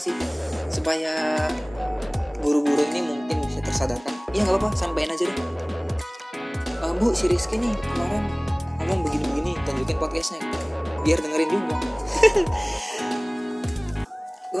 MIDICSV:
0, 0, Header, 1, 6, 480
1, 0, Start_track
1, 0, Tempo, 645161
1, 1596, Time_signature, 4, 2, 24, 8
1, 10455, End_track
2, 0, Start_track
2, 0, Title_t, "Lead electric guitar"
2, 0, Program_c, 0, 29
2, 632, Note_on_c, 0, 71, 89
2, 731, Note_off_c, 0, 71, 0
2, 781, Note_on_c, 0, 71, 78
2, 841, Note_off_c, 0, 71, 0
2, 1017, Note_on_c, 0, 71, 92
2, 1165, Note_off_c, 0, 71, 0
2, 1979, Note_on_c, 0, 68, 92
2, 2642, Note_off_c, 0, 68, 0
2, 4471, Note_on_c, 0, 71, 89
2, 4571, Note_off_c, 0, 71, 0
2, 4619, Note_on_c, 0, 71, 75
2, 4680, Note_off_c, 0, 71, 0
2, 5677, Note_on_c, 0, 73, 92
2, 6361, Note_off_c, 0, 73, 0
2, 8313, Note_on_c, 0, 71, 90
2, 8412, Note_off_c, 0, 71, 0
2, 8462, Note_on_c, 0, 71, 79
2, 8521, Note_off_c, 0, 71, 0
2, 8706, Note_on_c, 0, 71, 95
2, 8850, Note_off_c, 0, 71, 0
2, 9666, Note_on_c, 0, 68, 93
2, 10326, Note_off_c, 0, 68, 0
2, 10455, End_track
3, 0, Start_track
3, 0, Title_t, "Clean electric guitar"
3, 0, Program_c, 1, 27
3, 62, Note_on_c, 1, 68, 109
3, 67, Note_on_c, 1, 66, 77
3, 69, Note_on_c, 1, 63, 82
3, 71, Note_on_c, 1, 59, 78
3, 168, Note_off_c, 1, 59, 0
3, 168, Note_off_c, 1, 68, 0
3, 169, Note_off_c, 1, 63, 0
3, 169, Note_off_c, 1, 66, 0
3, 869, Note_on_c, 1, 68, 101
3, 873, Note_on_c, 1, 66, 75
3, 877, Note_on_c, 1, 63, 72
3, 880, Note_on_c, 1, 59, 72
3, 1092, Note_off_c, 1, 59, 0
3, 1092, Note_off_c, 1, 66, 0
3, 1092, Note_off_c, 1, 68, 0
3, 1093, Note_off_c, 1, 63, 0
3, 1980, Note_on_c, 1, 68, 99
3, 1984, Note_on_c, 1, 66, 83
3, 1987, Note_on_c, 1, 63, 78
3, 1990, Note_on_c, 1, 59, 89
3, 2669, Note_off_c, 1, 59, 0
3, 2669, Note_off_c, 1, 63, 0
3, 2669, Note_off_c, 1, 66, 0
3, 2669, Note_off_c, 1, 68, 0
3, 2701, Note_on_c, 1, 68, 88
3, 2707, Note_on_c, 1, 66, 65
3, 2709, Note_on_c, 1, 63, 66
3, 2714, Note_on_c, 1, 59, 68
3, 2808, Note_off_c, 1, 59, 0
3, 2808, Note_off_c, 1, 63, 0
3, 2808, Note_off_c, 1, 68, 0
3, 2809, Note_off_c, 1, 66, 0
3, 3268, Note_on_c, 1, 68, 115
3, 3271, Note_on_c, 1, 66, 84
3, 3276, Note_on_c, 1, 63, 84
3, 3280, Note_on_c, 1, 59, 89
3, 3433, Note_off_c, 1, 66, 0
3, 3434, Note_off_c, 1, 59, 0
3, 3434, Note_off_c, 1, 63, 0
3, 3434, Note_off_c, 1, 68, 0
3, 3903, Note_on_c, 1, 64, 84
3, 3905, Note_on_c, 1, 59, 93
3, 3909, Note_on_c, 1, 68, 99
3, 3910, Note_on_c, 1, 61, 80
3, 4008, Note_off_c, 1, 61, 0
3, 4009, Note_off_c, 1, 59, 0
3, 4009, Note_off_c, 1, 64, 0
3, 4009, Note_off_c, 1, 68, 0
3, 4709, Note_on_c, 1, 64, 84
3, 4712, Note_on_c, 1, 59, 90
3, 4717, Note_on_c, 1, 68, 92
3, 4720, Note_on_c, 1, 61, 71
3, 4932, Note_off_c, 1, 59, 0
3, 4932, Note_off_c, 1, 61, 0
3, 4932, Note_off_c, 1, 64, 0
3, 4932, Note_off_c, 1, 68, 0
3, 5821, Note_on_c, 1, 64, 78
3, 5828, Note_on_c, 1, 59, 86
3, 5830, Note_on_c, 1, 68, 95
3, 5836, Note_on_c, 1, 61, 80
3, 6510, Note_off_c, 1, 64, 0
3, 6510, Note_off_c, 1, 68, 0
3, 6511, Note_off_c, 1, 59, 0
3, 6511, Note_off_c, 1, 61, 0
3, 6545, Note_on_c, 1, 64, 65
3, 6549, Note_on_c, 1, 59, 71
3, 6552, Note_on_c, 1, 68, 78
3, 6557, Note_on_c, 1, 61, 57
3, 6649, Note_off_c, 1, 68, 0
3, 6650, Note_off_c, 1, 59, 0
3, 6650, Note_off_c, 1, 61, 0
3, 6650, Note_off_c, 1, 64, 0
3, 7109, Note_on_c, 1, 64, 91
3, 7113, Note_on_c, 1, 59, 97
3, 7115, Note_on_c, 1, 68, 94
3, 7120, Note_on_c, 1, 61, 79
3, 7273, Note_off_c, 1, 68, 0
3, 7274, Note_off_c, 1, 59, 0
3, 7274, Note_off_c, 1, 61, 0
3, 7274, Note_off_c, 1, 64, 0
3, 7740, Note_on_c, 1, 68, 103
3, 7742, Note_on_c, 1, 66, 82
3, 7746, Note_on_c, 1, 63, 80
3, 7750, Note_on_c, 1, 59, 76
3, 7847, Note_off_c, 1, 59, 0
3, 7847, Note_off_c, 1, 63, 0
3, 7847, Note_off_c, 1, 66, 0
3, 7847, Note_off_c, 1, 68, 0
3, 8549, Note_on_c, 1, 68, 96
3, 8552, Note_on_c, 1, 66, 74
3, 8555, Note_on_c, 1, 63, 73
3, 8561, Note_on_c, 1, 59, 80
3, 8771, Note_off_c, 1, 63, 0
3, 8771, Note_off_c, 1, 68, 0
3, 8772, Note_off_c, 1, 59, 0
3, 8772, Note_off_c, 1, 66, 0
3, 9664, Note_on_c, 1, 68, 102
3, 9668, Note_on_c, 1, 66, 79
3, 9673, Note_on_c, 1, 63, 75
3, 9675, Note_on_c, 1, 59, 87
3, 10351, Note_off_c, 1, 59, 0
3, 10351, Note_off_c, 1, 66, 0
3, 10351, Note_off_c, 1, 68, 0
3, 10352, Note_off_c, 1, 63, 0
3, 10382, Note_on_c, 1, 68, 82
3, 10389, Note_on_c, 1, 66, 70
3, 10391, Note_on_c, 1, 63, 61
3, 10394, Note_on_c, 1, 59, 65
3, 10455, Note_off_c, 1, 59, 0
3, 10455, Note_off_c, 1, 63, 0
3, 10455, Note_off_c, 1, 66, 0
3, 10455, Note_off_c, 1, 68, 0
3, 10455, End_track
4, 0, Start_track
4, 0, Title_t, "Wobble bass"
4, 0, Program_c, 2, 39
4, 150, Note_on_c, 2, 39, 100
4, 619, Note_off_c, 2, 39, 0
4, 1113, Note_on_c, 2, 32, 94
4, 1580, Note_off_c, 2, 32, 0
4, 1593, Note_on_c, 2, 32, 94
4, 1820, Note_off_c, 2, 32, 0
4, 3184, Note_on_c, 2, 35, 103
4, 3402, Note_off_c, 2, 35, 0
4, 3514, Note_on_c, 2, 33, 92
4, 3741, Note_off_c, 2, 33, 0
4, 3993, Note_on_c, 2, 40, 102
4, 4460, Note_off_c, 2, 40, 0
4, 4955, Note_on_c, 2, 33, 96
4, 5282, Note_off_c, 2, 33, 0
4, 5282, Note_on_c, 2, 32, 96
4, 5421, Note_off_c, 2, 32, 0
4, 5436, Note_on_c, 2, 33, 90
4, 5662, Note_off_c, 2, 33, 0
4, 5677, Note_on_c, 2, 28, 99
4, 5804, Note_off_c, 2, 28, 0
4, 6874, Note_on_c, 2, 33, 99
4, 7003, Note_off_c, 2, 33, 0
4, 7355, Note_on_c, 2, 32, 94
4, 7581, Note_off_c, 2, 32, 0
4, 7832, Note_on_c, 2, 39, 97
4, 8300, Note_off_c, 2, 39, 0
4, 8794, Note_on_c, 2, 32, 97
4, 9261, Note_off_c, 2, 32, 0
4, 9275, Note_on_c, 2, 32, 93
4, 9501, Note_off_c, 2, 32, 0
4, 10455, End_track
5, 0, Start_track
5, 0, Title_t, "Fingered electric bass"
5, 0, Program_c, 3, 33
5, 2555, Note_on_c, 3, 32, 101
5, 2923, Note_off_c, 3, 32, 0
5, 3426, Note_on_c, 3, 35, 100
5, 3501, Note_off_c, 3, 35, 0
5, 5826, Note_on_c, 3, 28, 103
5, 6043, Note_off_c, 3, 28, 0
5, 6066, Note_on_c, 3, 28, 96
5, 6763, Note_off_c, 3, 28, 0
5, 6785, Note_on_c, 3, 33, 103
5, 6860, Note_off_c, 3, 33, 0
5, 7024, Note_on_c, 3, 37, 97
5, 7100, Note_off_c, 3, 37, 0
5, 7112, Note_on_c, 3, 33, 101
5, 7340, Note_off_c, 3, 33, 0
5, 10236, Note_on_c, 3, 32, 102
5, 10455, Note_off_c, 3, 32, 0
5, 10455, End_track
6, 0, Start_track
6, 0, Title_t, "Drums"
6, 62, Note_on_c, 9, 42, 58
6, 136, Note_off_c, 9, 42, 0
6, 151, Note_on_c, 9, 38, 119
6, 151, Note_on_c, 9, 42, 68
6, 226, Note_off_c, 9, 38, 0
6, 226, Note_off_c, 9, 42, 0
6, 392, Note_on_c, 9, 40, 44
6, 466, Note_off_c, 9, 40, 0
6, 544, Note_on_c, 9, 42, 55
6, 547, Note_on_c, 9, 36, 109
6, 618, Note_off_c, 9, 42, 0
6, 621, Note_off_c, 9, 36, 0
6, 633, Note_on_c, 9, 42, 72
6, 707, Note_off_c, 9, 42, 0
6, 872, Note_on_c, 9, 42, 40
6, 947, Note_off_c, 9, 42, 0
6, 1024, Note_on_c, 9, 42, 58
6, 1026, Note_on_c, 9, 36, 63
6, 1099, Note_off_c, 9, 42, 0
6, 1101, Note_off_c, 9, 36, 0
6, 1111, Note_on_c, 9, 38, 127
6, 1111, Note_on_c, 9, 42, 75
6, 1185, Note_off_c, 9, 38, 0
6, 1185, Note_off_c, 9, 42, 0
6, 1503, Note_on_c, 9, 40, 39
6, 1503, Note_on_c, 9, 42, 55
6, 1578, Note_off_c, 9, 40, 0
6, 1578, Note_off_c, 9, 42, 0
6, 1590, Note_on_c, 9, 42, 74
6, 1593, Note_on_c, 9, 36, 127
6, 1664, Note_off_c, 9, 42, 0
6, 1668, Note_off_c, 9, 36, 0
6, 1833, Note_on_c, 9, 42, 39
6, 1907, Note_off_c, 9, 42, 0
6, 1984, Note_on_c, 9, 42, 59
6, 2058, Note_off_c, 9, 42, 0
6, 2070, Note_on_c, 9, 38, 121
6, 2070, Note_on_c, 9, 42, 72
6, 2145, Note_off_c, 9, 38, 0
6, 2145, Note_off_c, 9, 42, 0
6, 2465, Note_on_c, 9, 36, 111
6, 2465, Note_on_c, 9, 40, 39
6, 2465, Note_on_c, 9, 42, 57
6, 2539, Note_off_c, 9, 36, 0
6, 2539, Note_off_c, 9, 40, 0
6, 2539, Note_off_c, 9, 42, 0
6, 2552, Note_on_c, 9, 42, 74
6, 2627, Note_off_c, 9, 42, 0
6, 2793, Note_on_c, 9, 36, 112
6, 2793, Note_on_c, 9, 42, 42
6, 2867, Note_off_c, 9, 36, 0
6, 2868, Note_off_c, 9, 42, 0
6, 2947, Note_on_c, 9, 38, 41
6, 2947, Note_on_c, 9, 42, 55
6, 3021, Note_off_c, 9, 38, 0
6, 3021, Note_off_c, 9, 42, 0
6, 3035, Note_on_c, 9, 38, 127
6, 3035, Note_on_c, 9, 42, 77
6, 3109, Note_off_c, 9, 38, 0
6, 3109, Note_off_c, 9, 42, 0
6, 3274, Note_on_c, 9, 36, 67
6, 3348, Note_off_c, 9, 36, 0
6, 3426, Note_on_c, 9, 40, 36
6, 3426, Note_on_c, 9, 42, 56
6, 3501, Note_off_c, 9, 40, 0
6, 3501, Note_off_c, 9, 42, 0
6, 3513, Note_on_c, 9, 42, 69
6, 3514, Note_on_c, 9, 36, 127
6, 3588, Note_off_c, 9, 36, 0
6, 3588, Note_off_c, 9, 42, 0
6, 3754, Note_on_c, 9, 42, 39
6, 3828, Note_off_c, 9, 42, 0
6, 3906, Note_on_c, 9, 42, 56
6, 3981, Note_off_c, 9, 42, 0
6, 3993, Note_on_c, 9, 38, 127
6, 3993, Note_on_c, 9, 42, 68
6, 4067, Note_off_c, 9, 38, 0
6, 4067, Note_off_c, 9, 42, 0
6, 4234, Note_on_c, 9, 40, 40
6, 4308, Note_off_c, 9, 40, 0
6, 4385, Note_on_c, 9, 42, 54
6, 4387, Note_on_c, 9, 36, 112
6, 4460, Note_off_c, 9, 42, 0
6, 4461, Note_off_c, 9, 36, 0
6, 4475, Note_on_c, 9, 42, 67
6, 4549, Note_off_c, 9, 42, 0
6, 4716, Note_on_c, 9, 42, 40
6, 4791, Note_off_c, 9, 42, 0
6, 4867, Note_on_c, 9, 36, 68
6, 4869, Note_on_c, 9, 42, 56
6, 4942, Note_off_c, 9, 36, 0
6, 4943, Note_off_c, 9, 42, 0
6, 4956, Note_on_c, 9, 38, 127
6, 4956, Note_on_c, 9, 42, 75
6, 5030, Note_off_c, 9, 38, 0
6, 5030, Note_off_c, 9, 42, 0
6, 5352, Note_on_c, 9, 40, 36
6, 5352, Note_on_c, 9, 42, 55
6, 5427, Note_off_c, 9, 40, 0
6, 5427, Note_off_c, 9, 42, 0
6, 5436, Note_on_c, 9, 36, 127
6, 5440, Note_on_c, 9, 42, 67
6, 5510, Note_off_c, 9, 36, 0
6, 5515, Note_off_c, 9, 42, 0
6, 5679, Note_on_c, 9, 42, 38
6, 5754, Note_off_c, 9, 42, 0
6, 5831, Note_on_c, 9, 42, 52
6, 5905, Note_off_c, 9, 42, 0
6, 5919, Note_on_c, 9, 38, 125
6, 5919, Note_on_c, 9, 42, 66
6, 5993, Note_off_c, 9, 38, 0
6, 5993, Note_off_c, 9, 42, 0
6, 6307, Note_on_c, 9, 36, 110
6, 6310, Note_on_c, 9, 40, 35
6, 6310, Note_on_c, 9, 42, 53
6, 6381, Note_off_c, 9, 36, 0
6, 6385, Note_off_c, 9, 40, 0
6, 6385, Note_off_c, 9, 42, 0
6, 6398, Note_on_c, 9, 42, 66
6, 6472, Note_off_c, 9, 42, 0
6, 6635, Note_on_c, 9, 36, 113
6, 6636, Note_on_c, 9, 42, 36
6, 6709, Note_off_c, 9, 36, 0
6, 6710, Note_off_c, 9, 42, 0
6, 6789, Note_on_c, 9, 38, 40
6, 6789, Note_on_c, 9, 42, 54
6, 6863, Note_off_c, 9, 38, 0
6, 6863, Note_off_c, 9, 42, 0
6, 6874, Note_on_c, 9, 38, 127
6, 6874, Note_on_c, 9, 42, 73
6, 6949, Note_off_c, 9, 38, 0
6, 6949, Note_off_c, 9, 42, 0
6, 7114, Note_on_c, 9, 36, 68
6, 7189, Note_off_c, 9, 36, 0
6, 7265, Note_on_c, 9, 40, 34
6, 7339, Note_off_c, 9, 40, 0
6, 7352, Note_on_c, 9, 42, 65
6, 7353, Note_on_c, 9, 36, 120
6, 7427, Note_off_c, 9, 42, 0
6, 7428, Note_off_c, 9, 36, 0
6, 7592, Note_on_c, 9, 42, 37
6, 7667, Note_off_c, 9, 42, 0
6, 7746, Note_on_c, 9, 42, 53
6, 7821, Note_off_c, 9, 42, 0
6, 7834, Note_on_c, 9, 38, 120
6, 7834, Note_on_c, 9, 42, 63
6, 7909, Note_off_c, 9, 38, 0
6, 7909, Note_off_c, 9, 42, 0
6, 8075, Note_on_c, 9, 40, 39
6, 8149, Note_off_c, 9, 40, 0
6, 8225, Note_on_c, 9, 36, 107
6, 8227, Note_on_c, 9, 42, 53
6, 8300, Note_off_c, 9, 36, 0
6, 8301, Note_off_c, 9, 42, 0
6, 8313, Note_on_c, 9, 42, 65
6, 8387, Note_off_c, 9, 42, 0
6, 8554, Note_on_c, 9, 42, 38
6, 8628, Note_off_c, 9, 42, 0
6, 8705, Note_on_c, 9, 36, 65
6, 8706, Note_on_c, 9, 42, 52
6, 8780, Note_off_c, 9, 36, 0
6, 8781, Note_off_c, 9, 42, 0
6, 8792, Note_on_c, 9, 38, 127
6, 8792, Note_on_c, 9, 42, 67
6, 8866, Note_off_c, 9, 38, 0
6, 8866, Note_off_c, 9, 42, 0
6, 9185, Note_on_c, 9, 40, 36
6, 9185, Note_on_c, 9, 42, 51
6, 9260, Note_off_c, 9, 40, 0
6, 9260, Note_off_c, 9, 42, 0
6, 9274, Note_on_c, 9, 36, 116
6, 9274, Note_on_c, 9, 42, 64
6, 9348, Note_off_c, 9, 36, 0
6, 9349, Note_off_c, 9, 42, 0
6, 9514, Note_on_c, 9, 42, 36
6, 9589, Note_off_c, 9, 42, 0
6, 9664, Note_on_c, 9, 42, 52
6, 9738, Note_off_c, 9, 42, 0
6, 9754, Note_on_c, 9, 38, 112
6, 9754, Note_on_c, 9, 42, 66
6, 9828, Note_off_c, 9, 38, 0
6, 9828, Note_off_c, 9, 42, 0
6, 10146, Note_on_c, 9, 36, 100
6, 10147, Note_on_c, 9, 40, 36
6, 10147, Note_on_c, 9, 42, 52
6, 10221, Note_off_c, 9, 36, 0
6, 10221, Note_off_c, 9, 40, 0
6, 10221, Note_off_c, 9, 42, 0
6, 10238, Note_on_c, 9, 42, 65
6, 10312, Note_off_c, 9, 42, 0
6, 10455, End_track
0, 0, End_of_file